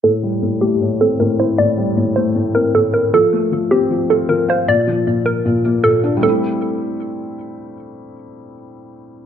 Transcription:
X:1
M:4/4
L:1/8
Q:1/4=155
K:Aphr
V:1 name="Synth pluck"
A2 z G2 A B c | d2 z c2 B A B | A2 z G2 A B c | d2 z B3 A z |
A6 z2 | z8 |]
V:2 name="Felt piano" clef=bass
A,, G, A,, A, A,, C A,, E | A,, G, A,, A, A,, C A,, E | F, A, F, C F, F F, f | B,, F, B,,2 B,, B, B,, D |
[G,A,CE]8- | [G,A,CE]8 |]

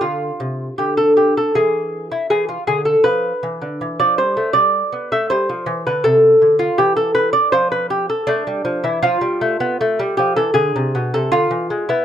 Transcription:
X:1
M:4/4
L:1/16
Q:1/4=80
K:Gmix
V:1 name="Lute"
F4 G A G A ^G3 E G F G A | B4- B d c2 d3 e c3 B | A3 F G A B d c B G A D3 E | F6 G A ^G3 A F3 E |]
V:2 name="Lute" clef=bass
D,2 C,2 D,4 E,4 E,2 D,2 | F,2 E, D, E, F, G, A, G,2 B, A, G, F, E, D, | C,2 D,2 E,4 F,4 A, G, F, E, | F, G, A, B, A, G, F, E, D, C, B,, C, D, E, ^G, B, |]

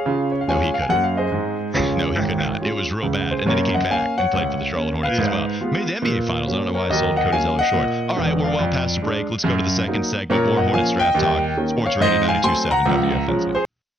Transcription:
X:1
M:4/4
L:1/16
Q:"Swing" 1/4=140
K:Db
V:1 name="Grand piano"
[Adf]2 d f [dfa]2 f a g f [Ace]6 | [FAd]12 z2 [Ac]2 | [K:F#] [Ac]2 [df]2 [eg]2 [cf]8 [Be]2- | [Be]12- [Be]2 [Ac]2 |
[Ad]2 [df]2 [eg]2 [df]8 [=de]2- | [=de]12- [de]2 z2 | [K:Db] [Bd]2 [eg]2 [fa]2 [e=g]8 [df]2 | [ce]2 [fa]2 [ac']2 [gb]8 [Ac]2 |]
V:2 name="Grand piano" clef=bass
[D,F]4 [A,DF]4 [G,,B,DG]4 [A,,A,CE]4 | [D,,D,]4 [A,,,A,,]4 [A,DF]4 [D,,D,]4 | [K:F#] [F,,A,]4 [A,C]4 C,,4 [A,C]4 | _A,,4 [_A,_C=F]4 ^A,,4 [^F,^A,^C]4 |
[D,,F,]4 [F,A,C]4 A,,4 [=E,,,=E,,]4 | =F,,4 [_A,=D]4 ^F,,4 [F,^A,^D]4 | [K:Db] [B,,D]4 [F,B,D]4 [E,,=G,]4 [E,B,D]4 | [A,,C]4 [G,=A,C]4 [D,,F,]4 [F,_A,D]4 |]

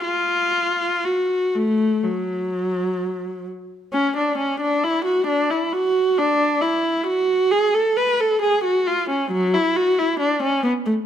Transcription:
X:1
M:4/4
L:1/16
Q:1/4=67
K:F#m
V:1 name="Viola"
^E4 F2 A,2 F,6 z2 | C D C D E F D E F2 D2 E2 F2 | G A B A G F ^E C F, =E F E D C B, A, |]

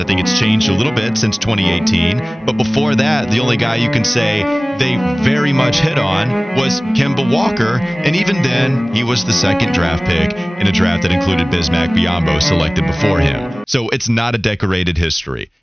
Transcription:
X:1
M:3/4
L:1/16
Q:1/4=80
K:A
V:1 name="Cello" clef=bass
F,, B, A, C, B,, A,, G,, F,, E,, A, G, E, | A,,4 B,, C, E, D, B, E, D C | [K:F#m] F,, B, A, F, D, E, D, E, G, F, B, A, | F,, ^A, G, F, ^E, ^D, F, E, C, ^A,, G,, F,, |
^E,, C B, ^E, F, G, E, F, A, E, C B, | F,, B, A, F, E, D, F, E, D, C, B,, G,, |]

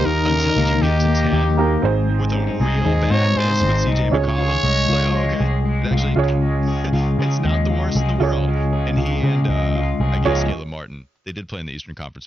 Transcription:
X:1
M:4/4
L:1/16
Q:1/4=118
K:Db
V:1 name="Trumpet"
B6 =G8 z2 | z4 A4 d2 c4 z2 | d12 z4 | z16 |
z16 | z16 |]
V:2 name="Upright piano"
[B,E=GB]12 [B,EGB]2 [CEAc]2- | [CEAc]12- [CEAc]2 z2 | [DFAd]16 | [FAd]16 |
[FAd]16 | [FAd]2 z12 z2 |]
V:3 name="Clean electric guitar"
[E,B,E=G]2 D E B,2 E2 B,2 G2 B,2 A,,2 | A,,2 D E C2 E2 C2 A2 C2 E2 | z2 F2 A,2 F2 A,2 A2 A,2 F2 | D,2 A,2 A2 F2 A2 A,2 F2 A2 |
D,2 A,2 A2 F2 A2 A,2 F2 A2 | [D,F,A,FA]2 z12 z2 |]
V:4 name="Picked electric bass" clef=bass
E,,4 D,,2 E,,4 E,,4 A,,,2- | A,,,4 C,,2 E,,2 A,,2 A,,2 A,,,2 C,,2 | D,,4 C,,2 D,,4 C,,4 C,,2 | D,,6 D,,2 D,2 E,,4 C,,2 |
D,,6 D,,2 D,2 D,,4 C,,2 | D,,2 z12 z2 |]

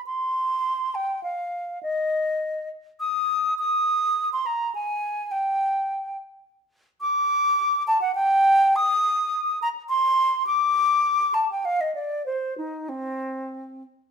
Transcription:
X:1
M:3/4
L:1/16
Q:1/4=103
K:Cm
V:1 name="Flute"
c'6 g2 f4 | e6 z2 e'4 | e'4- e' c' b2 a4 | g6 z6 |
d'6 =a ^f g4 | e'6 b2 c'4 | d'6 =a g f e d2 | c2 E2 C6 z2 |]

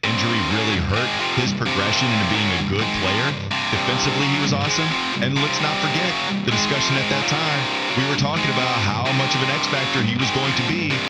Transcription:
X:1
M:4/4
L:1/8
Q:1/4=130
K:Cm
V:1 name="Distorted electric guitar" clef=bass
[C,,G,,C,]2 [^F,,_D,^F,] [C,,G,,] [A,,E,A,] [=F,,C,=F,] [C,,G,,] [C,,G,,C,] | [C,,G,,C,]2 [^F,,_D,^F,] [C,,G,,] [A,,E,A,] [=F,,C,=F,] [C,,G,,] [C,,G,,C,] | [C,,G,,C,]2 [^F,,_D,^F,] [C,,G,,] [A,,E,A,] [=F,,C,=F,] [C,,G,,] [C,,G,,C,] | [C,,G,,C,]2 [^F,,_D,^F,] [C,,G,,] [A,,E,A,] [=F,,C,=F,] [A,,E,A,] [E,,B,,E,] |
[C,,G,,C,]2 [^F,,_D,^F,] [C,,G,,] [A,,E,A,] [=F,,C,=F,] [C,,G,,] [C,,G,,C,] | [C,,G,,C,]2 [^F,,_D,^F,] [C,,G,,] [A,,E,A,] [=F,,C,=F,] [C,,G,,] [C,,G,,C,] |]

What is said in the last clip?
injury really hurt his progression into being a good player, defensively he was awesome. And let's not forget the discussion at that time. We were talking about how much of an X factor he was going to be